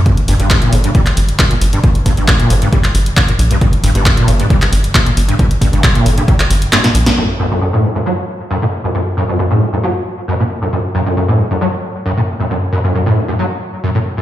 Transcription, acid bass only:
X:1
M:4/4
L:1/16
Q:1/4=135
K:Glyd
V:1 name="Acid bass" clef=bass
G,, z G,, G,, G,, _B,, G,, G,, G, z3 G,, B,, z G,, | G,, z G,, G,, G,, _B,, G,, G,, G, z3 G,, B,, z G,, | G,, z G,, G,, G,, _B,, G,, G,, G, z3 G,, B,, z G,, | G,, z G,, G,, G,, _B,, G,, G,, G, z3 G,, B,, z G,, |
F,, z F,, F,, F,, A,, F,, F,, F, z3 F,, A,, z F,, | F,, z F,, F,, F,, A,, F,, F,, F, z3 F,, A,, z F,, | F,, z F,, F,, F,, A,, F,, F,, F, z3 F,, A,, z F,, | F,, z F,, F,, F,, A,, F,, F,, F, z3 F,, A,, z F,, |]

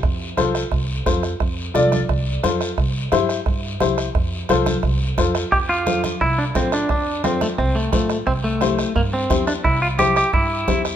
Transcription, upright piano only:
X:1
M:4/4
L:1/8
Q:1/4=175
K:F
V:1 name="Upright piano"
z2 [FAc] z3 [FAc] z | z2 [FAd] z3 [FAc] z | z2 [EGc] z3 [EGc] z | z2 [FAc] z3 [FAc] z |
z2 [FAc] z3 [FAc] z | z2 [FAc] z3 [FAc] z | z2 [EGc] z3 [EGc] z | z2 [EGc] z3 [EGc] z |]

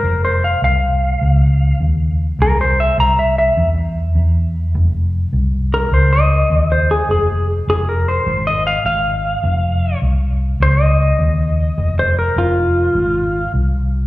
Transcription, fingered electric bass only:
X:1
M:4/4
L:1/8
Q:"Swing" 1/4=102
K:Fm
V:1 name="Fingered electric bass" clef=bass
F,,,2 C,,2 D,,2 E,,2 | C,,2 C,,2 =E,,2 E,,2 | F,,,2 C,,2 D,,2 E,,2 | F,,,2 F,,,2 A,,,2 A,,,2 |
F,,,2 C,,2 D,,2 E,,2 | F,,,2 F,,,2 A,,,2 C,,2 |]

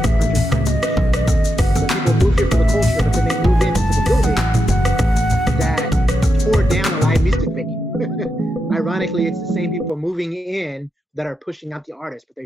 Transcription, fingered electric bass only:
X:1
M:4/4
L:1/16
Q:"Swing 16ths" 1/4=97
K:Alyd
V:1 name="Fingered electric bass" clef=bass
A,,,3 C,,2 z B,,,3 z F,,,2 z2 E,,,2 | A,,,3 G,,,2 z A,,,2 F,,,2 C,,2 A,,,2 F,,,2 | A,,,3 C,,2 z B,,,3 z F,,,2 z2 E,,,2 | z16 |]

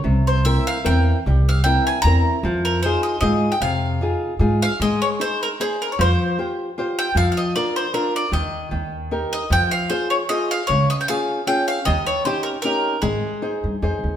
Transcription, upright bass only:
X:1
M:3/4
L:1/8
Q:"Swing" 1/4=152
K:Fm
V:1 name="Upright bass" clef=bass
C,,4 =E,,2 | C,,4 =E,,2 | F,,4 A,,2 | F,,4 A,,2 |
[K:Ab] A,, z4 z | F,, z4 z | F,, z4 z | E,, z E,,4 |
F,, z4 z | D,, z4 z | E,, z4 z | A,,, z2 G,, F,, E,, |]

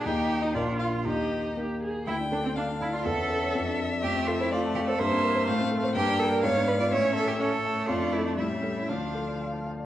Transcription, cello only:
X:1
M:2/4
L:1/16
Q:1/4=122
K:Eb
V:1 name="Cello"
G3 E D2 F2 | E4 z4 | [K:Dm] E2 D C D2 E F | A6 z2 |
G2 F E F2 G A | c6 z2 | G2 A B ^c2 =B d | ^c2 A G A4 |
F2 E D E2 ^C E | D4 z4 |]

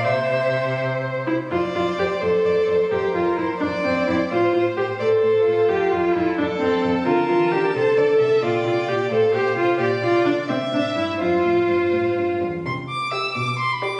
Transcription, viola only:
X:1
M:6/8
L:1/16
Q:3/8=86
K:F
V:1 name="Viola"
c8- c z E2 | F2 F2 G2 A6 | G2 F2 E2 D2 C2 E2 | F2 F2 G2 A6 |
G2 F2 E2 D2 C2 z2 | F2 F2 G2 A6 | F2 F2 G2 A2 G2 F2 | G2 F2 D2 C2 D2 E2 |
F8- F2 z2 | [K:C] z4 G2 z4 G2 |]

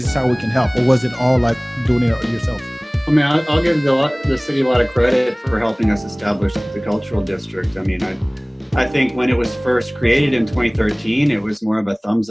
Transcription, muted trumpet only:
X:1
M:4/4
L:1/16
Q:"Swing 16ths" 1/4=83
K:F
V:1 name="Muted trumpet"
_g _a2 g3 f _e _d2 f e3 d =d- | d2 c4 e2 d c2 B A B3 | z16 | z16 |]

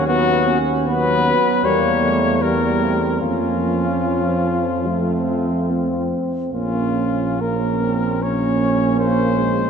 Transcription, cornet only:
X:1
M:4/4
L:1/8
Q:1/4=74
K:Bbm
V:1 name="Cornet"
^F z =B2 ^c2 _B2 | F6- F z | F2 B2 d2 c2 |]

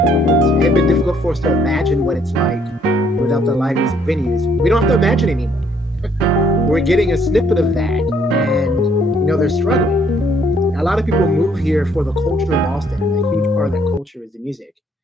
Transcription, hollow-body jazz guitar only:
X:1
M:4/4
L:1/16
Q:"Swing" 1/4=172
K:Ebmix
V:1 name="Hollow-body jazz guitar"
g2 f2 e2 =d2 _d6- d z | [E,G,DF]2 z8 [E,G,DF]2 z4 | [A,C_GB]2 z8 [A,CGB]2 z4 | z6 [E,G,DF]6 z4 |
z6 [E,G,DF]6 z4 | z12 z2 [_G,CE]2 | z12 z2 [E,G,DF]2 | z12 z2 [E,G,DF]2 |
z12 z2 [F,CEA]2 | z16 |]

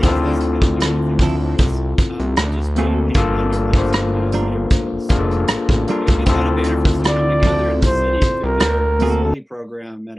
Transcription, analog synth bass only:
X:1
M:4/4
L:1/16
Q:"Swing 16ths" 1/4=77
K:Dm
V:1 name="Analog synth bass" clef=bass
D,,8 C,,2 z C,, D,,4 | G,,,8 z F,,, F,,,2 A,,, A,,, z ^C,, | D,,8 C,,2 z C,, D,,4 |]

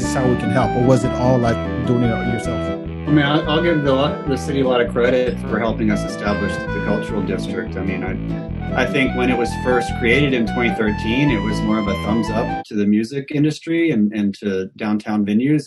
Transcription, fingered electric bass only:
X:1
M:7/8
L:1/8
Q:1/4=150
K:Em
V:1 name="Fingered electric bass" clef=bass
D,,3 A,,,2 D,,2 | E,,3 B,,,2 E,,2 | E,,3 B,,,2 E,,2 | E,,3 B,,,2 B,,,2 |
A,,,3 E,,2 A,,,2 | A,,,3 E,,2 A,,,2 | E,,,3 B,,,2 E,,,2 | E,,,3 B,,,2 E,,,2 |
A,,,3 E,,2 A,,,2 |]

